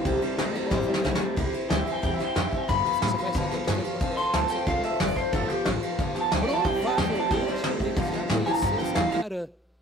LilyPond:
<<
  \new Staff \with { instrumentName = "Clean electric guitar" } { \time 4/4 \key c \major \tempo 4 = 182 g''8 r2. r8 | r4 \tuplet 3/2 { g''8 e''8 g''8 g''8 e''8 g''8 g''8 e''8 g''8 } | b''2. r4 | r8 c'''8 a''8 g''8 f''8 e''8 d''8 c''8 |
a'8 g'8 f'4 \tuplet 3/2 { r4 a''8 g''8 d''8 a''8 } | \tuplet 3/2 { g''8 d''8 a''8 g''8 d''8 a''8 g''8 d''8 c''8 } r4 | r4. bes''4 g''8 f''8 f''8 | }
  \new Staff \with { instrumentName = "Steel-string acoustic guitar" } { \time 4/4 \key c \major <c g c' e' g'>8 <c' e' g'>8 <g c' e' g'>8 <c' e' g'>8 <c g c' e' g'>8 <c' e' g'>8 <g c' e' g'>8 <c' e' g'>8 | <c g c' e' g'>8 <c' e' g'>8 <g c' e' g'>8 <c' e' g'>8 <c g c' e' g'>8 <c' e' g'>8 <g c' e' g'>8 <c' e' g'>8 | <g, d f b f' g'>8 <f b f' g'>8 <f f' g'>8 <f b f' g'>8 <g, d f b f' g'>8 <f b f' g'>8 <f b f' g'>8 <f b f' g'>8 | <f c' f' a'>8 <c' f' a'>8 <f c' f' a'>8 <c' f' a'>8 <f c' f' a'>8 <c' f' a'>8 <f c' f' a'>8 <c' f' a'>8 |
<g, d f b f' g'>8 <f b f' g'>8 <f b f' g'>8 <f b f' g'>8 <g, d f b f' g'>8 <f b f' g'>8 <f b f' g'>8 <f b f' g'>8 | <c g c' e' g'>8 <c' e' g'>8 <g c' e' g'>8 <c' e' g'>8 <c g c' e' g'>8 <c' e' g'>8 <g c' e' g'>8 <c' e' g'>8 | <g, d f b f' g'>8 <f b f' g'>8 <f b f' g'>8 <f b f' g'>8 <g, d f b f' g'>8 <f b f' g'>8 <f b f' g'>8 <f b f' g'>8 | }
  \new Staff \with { instrumentName = "Clean electric guitar" } { \clef bass \time 4/4 \key c \major <c g>8 <c g>8 <c a>8 <c a>8 <c g>8 <c g>8 <c a>8 <c a>8 | r1 | r1 | r1 |
r1 | <c g>8 <c g>8 <c a>8 <c a>8 <c g>8 <c g>8 <c a>8 <c a>8 | <g, d>8 <g, d>8 <g, e>8 <g, e>8 <g, d>8 <g, d>8 <g, e>8 <g, e>8 | }
  \new Staff \with { instrumentName = "Upright bass" } { \clef bass \time 4/4 \key c \major c,8 r8 bes,,8 r8 a,,8 r8 b,,8 r8 | c,8 r8 d,8 r8 e,8 r8 f,8 r8 | g,8 r8 a,8 r8 b,8 r8 g,8 r8 | f,8 r8 d,8 r8 c,8 r8 f,,8 r8 |
g,,8 r8 a,,8 r8 b,,8 r8 d,8 r8 | c,8 r8 e,8 r8 f,8 r8 g,8 r8 | b,8 r8 a,8 r8 g,8 r8 e,8 r8 | }
  \new DrumStaff \with { instrumentName = "Drums" } \drummode { \time 4/4 <bd cymr>8 cymr8 <cymr sn>8 cymr8 \tuplet 3/2 { <bd sn>8 r8 sn8 sn8 sn8 r8 } | <bd cymr>8 cymr8 <cymr sn>8 cymr8 <bd cymr>8 <cymr sn>8 <cymr sn>8 <bd cymr>8 | <bd cymr sn>8 <cymr sn>8 <cymr sn>8 cymr8 <bd cymr sn>8 <cymr sn>8 <cymr sn>8 cymr8 | <bd cymr>8 cymr8 <cymr sn>8 cymr8 <bd cymr sn>8 <cymr sn>8 <cymr sn>8 <bd cymr>8 |
<bd cymr sn>8 cymr8 <cymr sn>8 cymr8 <bd cymr sn>8 <cymr sn>8 <cymr sn>8 cymr8 | <bd cymr>8 cymr8 <cymr sn>8 cymr8 <bd cymr sn>8 <cymr sn>8 <cymr sn>8 <bd cymr>8 | <bd cymr>8 <cymr sn>8 <cymr sn>8 cymr8 <bd cymr sn>8 cymr8 <cymr sn>8 cymr8 | }
>>